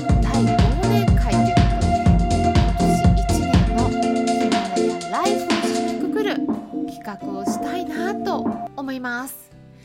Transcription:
Already playing: string section F5
0.09 analog synth bass A#1, tine electric piano A#3 D4 F4 A4, kick, closed hi-hat, shaker
0.23 closed hi-hat, shaker
0.33 analog synth bass A#2, open hi-hat, shaker
0.47 analog synth bass A#1, tine electric piano A#3 D4 F4 A4, snare, closed hi-hat, shaker
0.59 analog synth bass A#1, kick, snare, closed hi-hat, shaker
0.72 closed hi-hat
0.83 analog synth bass A#2, tine electric piano A#3 D4 F4 A4, open hi-hat, shaker
0.96 shaker
1.08 analog synth bass A#1, kick, closed hi-hat, shaker
1.21 analog synth bass A#2, closed hi-hat, shaker
1.32 analog synth bass A#2, tine electric piano A#3 D4 F4 C5, open hi-hat, shaker
1.46 analog synth bass A#1, shaker
1.57 analog synth bass A#1, kick, snare, closed hi-hat, shaker
1.70 tine electric piano A#3 D#4 F4 G4, closed hi-hat
1.81 analog synth bass F1, open hi-hat, shaker
1.94 shaker
2.06 analog synth bass F2, tine electric piano A#3 D#4 F4 G4, kick, closed hi-hat, shaker
2.19 closed hi-hat, shaker
2.31 analog synth bass F1, open hi-hat, shaker
2.44 analog synth bass F2, tine electric piano A#3 D#4 F4 G4, closed hi-hat, shaker
2.55 analog synth bass F2, kick, snare, closed hi-hat, shaker
2.68 closed hi-hat
2.80 analog synth bass F1, tine electric piano A#3 D#4 F4 G4, open hi-hat, shaker
2.93 shaker
3.04 analog synth bass F2, kick, closed hi-hat, shaker
3.18 closed hi-hat, shaker
3.29 analog synth bass F1, tine electric piano A#3 D#4 F4 A#4, open hi-hat, shaker
3.42 analog synth bass F2, shaker
3.53 analog synth bass F2, kick, snare, closed hi-hat, shaker
3.66 tine electric piano A#3 C4 F4 A4, closed hi-hat
3.78 analog synth bass G1, open hi-hat, shaker
3.91 shaker
4.02 tine electric piano A#3 C4 F4 A4, closed hi-hat, shaker
4.16 closed hi-hat, shaker
4.27 open hi-hat, shaker
4.40 tine electric piano A#3 C4 F4 A4, snare, closed hi-hat, shaker
4.52 snare, closed hi-hat, shaker
4.65 closed hi-hat, shaker
4.76 tine electric piano A#3 C4 F4 A4, open hi-hat, shaker
4.90 closed hi-hat, shaker
5.01 closed hi-hat, shaker
5.14 closed hi-hat, shaker
5.25 tine electric piano A#3 C4 F4 C5, open hi-hat, shaker
5.39 shaker
5.50 snare, closed hi-hat, shaker
5.63 tine electric piano A#3 C4 F4 A4, closed hi-hat, shaker
5.75 open hi-hat, shaker
5.88 closed hi-hat, shaker
5.99 tine electric piano C4 D4 D#4 A#4, string section F5, crash
6.37 tine electric piano C4 D4 D#4 A#4
6.49 snare
6.73 tine electric piano C4 D4 D#4 A#4
7.22 tine electric piano C4 D4 D#4 D5
7.47 snare
7.60 tine electric piano C4 D4 D#4 A#4
7.96 tine electric piano A#3 D4 F4 A4
8.34 tine electric piano A#3 D4 F4 A4
8.45 snare

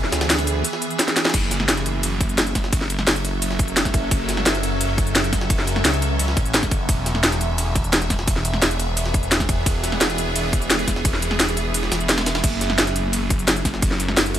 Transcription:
Already playing: detuned saw bass E1, synth drone E3 B3 G#4 E5
0.04 snare
0.12 detuned saw bass D2, snare, closed hi-hat, ride
0.21 snare, ride
0.30 snare, closed hi-hat, open hi-hat
0.38 snare, closed hi-hat
0.47 closed hi-hat, ride
0.64 closed hi-hat, ride
0.73 snare
0.82 closed hi-hat, ride
0.90 closed hi-hat
0.99 snare, closed hi-hat, ride
1.08 snare, closed hi-hat
1.16 snare, closed hi-hat, ride
1.25 snare, ride
1.30 snare, ride
1.34 detuned saw bass F#1, synth drone F#3 C#4 A4 E5, kick, closed hi-hat, crash, ride
1.51 snare, closed hi-hat, ride
1.60 snare
1.69 detuned saw bass F#1, snare, closed hi-hat, ride
1.77 snare, closed hi-hat
1.86 closed hi-hat, ride
2.03 closed hi-hat, ride
2.21 kick, closed hi-hat, ride
2.29 closed hi-hat
2.38 snare, closed hi-hat, ride
2.47 closed hi-hat
2.55 detuned saw bass F#1, kick, snare, closed hi-hat, ride
2.64 snare
2.73 detuned saw bass F#1, kick, closed hi-hat, ride
2.81 snare
2.90 closed hi-hat, ride
2.99 snare
3.07 detuned saw bass F#1, snare, closed hi-hat, open hi-hat, ride
3.16 closed hi-hat
3.25 closed hi-hat, ride
3.42 closed hi-hat, ride
3.51 snare
3.59 kick, closed hi-hat, ride
3.68 closed hi-hat
3.77 snare, closed hi-hat, ride
3.85 kick, snare, closed hi-hat
3.94 detuned saw bass F#1, kick, closed hi-hat, ride
4.11 detuned saw bass F#1, kick, closed hi-hat, ride
4.29 snare, closed hi-hat, ride
4.37 snare
4.46 detuned saw bass F#1, snare, closed hi-hat, ride
4.55 snare, closed hi-hat
4.63 closed hi-hat, ride
4.81 closed hi-hat, ride
4.98 kick, closed hi-hat, ride
5.07 closed hi-hat
5.15 snare, closed hi-hat, ride
5.24 closed hi-hat
5.33 detuned saw bass F#1, kick, snare, closed hi-hat, ride
5.41 snare
5.50 detuned saw bass F#1, kick, closed hi-hat, ride
5.59 snare
5.67 closed hi-hat, ride
5.76 snare
5.85 detuned saw bass C#2, snare, closed hi-hat, open hi-hat, ride
5.93 closed hi-hat
6.02 closed hi-hat, ride
6.19 closed hi-hat, ride
6.28 snare
6.37 detuned saw bass A1, kick, closed hi-hat, ride
6.46 closed hi-hat
6.54 snare, closed hi-hat, ride
6.63 kick, snare, closed hi-hat
6.71 detuned saw bass F#1, kick, closed hi-hat, ride
6.89 detuned saw bass E1, synth drone E3 B3 G#4, kick, closed hi-hat, ride
7.06 snare, closed hi-hat, ride
7.15 snare
7.23 detuned saw bass E1, snare, closed hi-hat, ride
7.32 snare, closed hi-hat
7.41 closed hi-hat, ride
7.58 closed hi-hat, ride
7.75 kick, closed hi-hat, ride
7.84 closed hi-hat
7.93 snare, closed hi-hat, ride
8.02 closed hi-hat
8.10 detuned saw bass E1, kick, snare, closed hi-hat, ride
8.19 snare
8.28 detuned saw bass E1, kick, closed hi-hat, ride
8.36 snare
8.45 closed hi-hat, ride
8.54 snare
8.62 detuned saw bass E1, snare, closed hi-hat, open hi-hat, ride
8.71 closed hi-hat
8.80 closed hi-hat, ride
8.97 closed hi-hat, ride
9.06 snare
9.14 kick, closed hi-hat, ride
9.23 closed hi-hat
9.32 snare, closed hi-hat, ride
9.40 kick, snare, closed hi-hat
9.49 detuned saw bass E1, kick, closed hi-hat, ride
9.66 detuned saw bass E1, kick, closed hi-hat, ride
9.84 snare, closed hi-hat, ride
9.92 snare
10.01 detuned saw bass E1, snare, closed hi-hat, ride
10.10 snare, closed hi-hat
10.18 closed hi-hat, ride
10.36 closed hi-hat, ride
10.53 kick, closed hi-hat, ride
10.62 closed hi-hat
10.70 snare, closed hi-hat, ride
10.79 closed hi-hat
10.88 detuned saw bass E1, kick, snare, closed hi-hat, ride
10.96 snare
11.05 detuned saw bass E1, kick, closed hi-hat, ride
11.14 snare
11.22 closed hi-hat, ride
11.31 snare
11.40 detuned saw bass E1, snare, closed hi-hat, open hi-hat, ride
11.48 closed hi-hat
11.57 closed hi-hat, ride
11.74 closed hi-hat, ride
11.83 snare
11.92 detuned saw bass E1, snare, closed hi-hat, ride
12.00 closed hi-hat
12.09 snare, closed hi-hat, ride
12.18 snare, closed hi-hat, ride
12.26 snare, closed hi-hat, ride
12.35 snare, ride
12.44 detuned saw bass F#1, synth drone F#3 C#4 A4 E5, kick, closed hi-hat, ride, crash
12.61 snare, closed hi-hat, ride
12.70 snare
12.78 detuned saw bass F#1, snare, closed hi-hat, ride
12.87 snare, closed hi-hat
12.96 closed hi-hat, ride
13.13 closed hi-hat, ride
13.30 kick, closed hi-hat, ride
13.39 closed hi-hat
13.48 snare, closed hi-hat, ride
13.56 closed hi-hat
13.65 detuned saw bass F#1, kick, snare, closed hi-hat, ride
13.74 snare
13.82 detuned saw bass F#1, kick, closed hi-hat, ride
13.91 snare
14.00 closed hi-hat, ride
14.09 snare
14.17 detuned saw bass F#1, snare, closed hi-hat, open hi-hat, ride
14.26 closed hi-hat
14.34 closed hi-hat, ride

